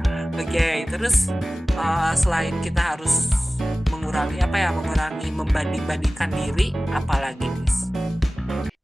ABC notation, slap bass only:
X:1
M:4/4
L:1/16
Q:"Swing 16ths" 1/4=110
K:Emix
V:1 name="Slap bass" clef=bass
E,,3 D,, z2 D,,2 F,,2 E,,2 z F,, F,,, E,,, | F,,,3 E,,, z2 E,,,2 B,,,2 A,,,2 z B,,, C,, D,, | E,,3 D,, z2 D,,2 F,,2 E,,2 z F,, F,,, E,,, | F,,,3 E,,, z2 E,,,2 B,,,2 A,,,2 z B,,, C,, D,, |]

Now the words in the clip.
oke terus eh, selain kita harus mengurangi apa ya, mengurangi membanding-bandingkan diri, apalagi dis?